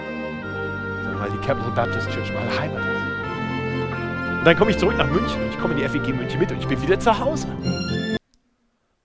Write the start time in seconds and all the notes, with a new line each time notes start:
Already playing: D#2 D#3 A#3 D#4 G4 A#4 C5 G5 A#5
0.06 A#3 G4 D#5 G5
0.18 G3 D#4 G4 A#5
0.30 A#3 D#4 G4 G5
0.42 G1 G2 G3 D#4 A#4 A#5
0.53 G3 A#3 G4 G5
0.64 G3 A#3 D#4 A#5
0.77 A#3 D#4 G4 G5
0.89 G3 D#4 G4 A#5
1.00 A#3 G4 A#4 G5
1.13 G3 D#4 G4 D#5 A#5
1.25 A#3 G4 G5
1.37 G3 D#4 D#5 A#5
1.49 A#3 G4 A#4 G5
1.60 G3 D#4 A#5
1.71 A#3 G4 G5
1.83 G2 C4 E4 A#4 E5
1.96 G3 A#3 G4 G5
2.07 A#3 C4 E4 C5 E5
2.18 A#3 E4 G4 G5
2.30 C4 E4 G4 E5
2.42 A#3 G4 A#4 G5
2.54 C4 E4 E5
2.66 A#3 G4 G5
2.77 C4 E4 A#4 E5
2.88 A#3 G4 A#4 G5
3.00 C4 E4 E5
3.12 A#3 G4 G5
3.23 F1 F2 C4 F4 A4 C6
3.36 C3 A3 A4 A5
3.47 A3 C4 F4 C6
3.59 A3 F4 A4 A5
3.70 C4 F4 C5 C6
3.82 A3 A4 A5
3.93 C4 F4 F5 C6
4.05 A3 A4 A5 C6
4.17 C4 F4 F5 C6
4.29 A3 A4 A5
4.40 C4 F4 C6
4.52 A3 A4 A5
4.63 D2 D3 C4 F4 C5 C6
4.75 A3 D4 A5
4.87 A3 C4 F4 A#4 C6
4.99 A3 D4 F4 A5
5.10 C4 F4 D5 C6
5.23 A3 D4 A4 A5
5.34 C4 F4 C5 C6
5.47 A3 D4 A5 D6
5.59 A#1 A#2 A#3 F4 A#4 F5
5.72 F3 D4 G4 G5
5.85 G3 A#3 F4 F5
5.97 D4 F4 G4 G5
6.09 C2 C3 G3 E4 A4 E5
6.24 C3 C4 G4 G5
6.35 C3 G3 E4 E5
6.43 C3
6.49 C3 C4 E4 G4 G5
6.60 C3 G3 E4 G4 C5 C6
6.68 C3
6.76 C3 C4 G4
6.85 C3 G3 E4 A#5
6.89 C3 E5
7.01 C3 C4 G4 C6
7.09 C3
7.13 C3 G3 E4 E5 A5
7.25 C3 C4 G4
7.33 C3
7.40 C3 G3 E4 G5
7.47 F2 C3
7.52 F3 G3 C4 G4
7.56 C3 F4
7.61 F1 F3 C5 F6
7.65 F2 F3 C4 F4
7.88 F1 A3 C4 F4 A6
8.12 F1 C4 F4 F5